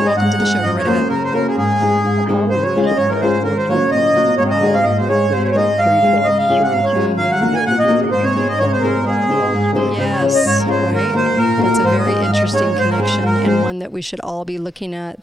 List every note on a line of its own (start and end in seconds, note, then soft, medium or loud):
0.06 0.16 D#5 medium
0.17 0.52 G#2 medium
0.17 0.65 F#5 medium
0.38 0.55 G#3 medium
0.38 0.55 C4 medium
0.38 0.55 D#4 medium
0.38 0.56 G#4 medium
0.63 0.99 F#2 medium
0.63 0.76 D#5 medium
0.78 0.88 C#5 medium
0.86 1.02 A#3 medium
0.86 1.03 C#4 medium
0.86 1.03 F#4 medium
0.86 1.03 A#4 medium
0.86 1.08 C5 medium
1.09 1.46 C#3 medium
1.09 1.23 A#4 medium
1.24 1.34 C5 medium
1.33 1.49 A#3 medium
1.33 1.50 C#4 medium
1.33 1.50 F#4 medium
1.33 1.47 A#4 medium
1.33 1.50 A#4 medium
1.48 1.56 G#4 medium
1.57 1.93 G#2 medium
1.57 2.24 G#4 medium
1.81 1.97 G#3 medium
1.81 1.97 C4 medium
1.81 1.97 D#4 medium
1.81 1.98 G#4 medium
2.05 2.40 G#2 medium
2.29 2.44 G#3 medium
2.29 2.44 C4 medium
2.29 2.45 D#4 medium
2.29 2.45 G#4 medium
2.50 2.88 C#3 medium
2.50 2.64 C5 medium
2.63 2.85 C#5 medium
2.75 2.91 G#3 medium
2.75 2.91 C#4 medium
2.75 2.92 F4 medium
2.75 2.92 G#4 medium
2.86 2.98 D#5 medium
2.96 3.34 G#2 medium
2.96 3.10 C#5 medium
3.09 3.21 A#4 medium
3.21 3.38 G#3 medium
3.21 3.38 C#4 medium
3.21 3.38 F4 medium
3.21 3.39 G#4 medium
3.21 3.43 C5 medium
3.44 3.82 D#3 medium
3.44 3.57 A#4 medium
3.57 3.68 C5 medium
3.69 3.84 F#3 medium
3.69 3.85 A#3 medium
3.69 3.85 D#4 medium
3.69 3.85 F#4 medium
3.69 3.90 C#5 medium
3.91 4.28 A#2 medium
3.91 4.35 D#5 medium
4.15 4.31 F#3 medium
4.15 4.31 A#3 medium
4.15 4.32 D#4 medium
4.15 4.32 F#4 medium
4.37 4.74 G#2 medium
4.37 4.43 C#5 medium
4.50 4.75 D#5 medium
4.61 4.77 G#3 medium
4.61 4.78 C4 soft
4.61 4.78 D#4 medium
4.61 4.79 G#4 medium
4.74 4.85 F5 medium
4.83 5.21 G#2 medium
4.83 4.97 D#5 medium
4.98 5.08 C5 medium
5.08 5.24 G#3 medium
5.08 5.25 C4 medium
5.08 5.25 D#4 medium
5.08 5.25 G#4 medium
5.08 5.33 C#5 medium
5.31 5.68 G#2 medium
5.31 5.43 C5 medium
5.44 5.50 C5 medium
5.44 5.47 C#5 medium
5.51 5.71 G#3 medium
5.51 5.71 C4 medium
5.51 5.56 C#5 medium
5.56 5.72 D#4 medium
5.56 5.72 G#4 medium
5.56 5.80 D#5 medium
5.79 6.14 G#2 medium
5.79 6.27 F5 medium
6.03 6.18 G#3 medium
6.03 6.18 C4 medium
6.03 6.19 D#4 medium
6.03 6.19 G#4 medium
6.24 6.61 C#3 medium
6.24 6.38 D#5 loud
6.38 6.62 F5 medium
6.48 6.64 G#3 medium
6.48 6.65 C#4 medium
6.48 6.65 F4 medium
6.48 6.65 G#4 medium
6.63 6.73 F#5 medium
6.72 7.07 G#2 medium
6.72 6.85 F5 medium
6.84 7.06 C#5 medium
6.95 7.11 G#3 medium
6.95 7.11 C#4 medium
6.95 7.12 F4 medium
6.95 7.12 G#4 medium
7.17 7.53 D#3 medium
7.17 7.31 F5 loud
7.31 7.55 F#5 medium
7.40 7.57 A#3 medium
7.40 7.57 D#4 medium
7.40 7.58 F#4 soft
7.40 7.58 A#4 medium
7.54 7.64 G#5 medium
7.66 8.01 A#2 medium
7.66 7.79 F#5 loud
7.79 8.00 D#5 medium
7.88 8.04 A#3 medium
7.88 8.04 D#4 medium
7.88 8.05 F#4 medium
7.88 8.05 A#4 medium
8.12 8.48 G#2 medium
8.12 8.25 C5 medium
8.24 8.48 C#5 medium
8.36 8.51 C4 medium
8.36 8.51 D#4 soft
8.36 8.52 G#4 medium
8.36 8.52 C5 medium
8.48 8.59 D#5 medium
8.59 8.94 G#2 medium
8.59 8.72 C#5 loud
8.72 8.83 C5 medium
8.80 8.98 C4 medium
8.80 8.98 D#4 medium
8.80 8.99 G#4 medium
8.80 9.05 A#4 medium
8.85 8.99 C5 medium
9.06 9.41 G#2 medium
9.06 9.71 G#4 medium
9.29 9.44 C4 medium
9.29 9.45 D#4 medium
9.29 9.45 G#4 soft
9.29 9.45 C5 medium
9.54 9.88 G#2 medium
9.75 9.90 C4 medium
9.75 9.91 D#4 medium
9.75 9.91 G#4 medium
9.75 9.91 C5 medium
9.98 10.33 C#3 medium
9.98 10.05 C5 medium
10.12 10.22 C#5 medium
10.20 10.36 C#4 medium
10.20 10.36 F4 medium
10.20 10.37 G#4 medium
10.20 10.37 C#5 medium
10.35 10.45 D#5 medium
10.45 10.80 G#2 medium
10.45 10.58 C#5 loud
10.60 10.69 A#4 medium
10.66 10.82 C#4 medium
10.66 10.83 F4 medium
10.66 10.83 G#4 medium
10.66 10.83 C#5 medium
10.70 10.90 C5 medium
10.91 11.26 D#3 medium
10.91 11.14 A#4 medium
11.13 11.29 A#3 medium
11.13 11.30 D#4 medium
11.13 11.30 F#4 medium
11.13 11.30 A#4 medium
11.13 11.39 C5 medium
11.37 11.72 A#2 medium
11.37 11.61 A#4 medium
11.58 11.75 A#3 medium
11.58 11.75 D#4 medium
11.58 11.75 F#4 medium
11.58 11.75 A#4 medium
11.62 11.85 A#4 medium
11.82 12.18 G#2 medium
11.82 11.97 C5 medium
11.99 12.21 D#5 medium
12.05 12.21 G#3 medium
12.05 12.22 C4 medium
12.05 12.22 D#4 medium
12.05 12.23 G#4 medium
12.22 12.31 F5 medium
12.28 12.64 G#2 medium
12.33 12.43 D#5 loud
12.52 12.68 G#3 medium
12.52 12.68 C4 medium
12.52 12.68 D#4 medium
12.52 12.69 G#4 medium
12.52 12.77 C#5 medium
12.75 13.10 G#2 medium
12.75 12.90 C5 loud
12.91 13.00 A#4 medium
12.98 13.14 G#3 medium
12.98 13.14 C4 medium
12.98 13.15 D#4 medium
12.98 13.15 G#4 medium
13.02 13.24 C5 medium
13.22 13.57 G#2 medium
13.22 13.45 A#4 medium
13.45 13.60 G#3 medium
13.45 13.60 C4 medium
13.45 13.61 D#4 medium
13.45 13.61 G#4 medium
13.45 13.70 C5 medium